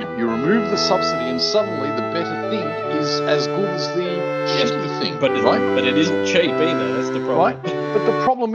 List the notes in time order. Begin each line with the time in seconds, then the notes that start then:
Already playing: E2 G4 B4
0.28 E2 G#4 E5
0.71 G#4 A4
1.15 G#4
1.56 A2 G4 A4 E5
2.02 G4
2.21 F#5
2.42 G4 D5
2.62 E5
2.83 D3 F#4 D5
3.27 F#4
3.66 F#4
4.06 D3 F#4 A4 C5
4.49 F#4
4.89 F#4
5.26 G2 G4 B4
5.68 E4 G4
6.08 D4 G4
6.46 C3 E4 G4 E5
6.87 G4
7.25 G4
7.63 D3 F#4 D5
8.02 F#4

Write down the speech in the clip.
You remove the subsidy, and suddenly the better thing is as good as the Yes, shitty but, thing, but right? but it isn't cheap either. That's the problem. Right. But the problem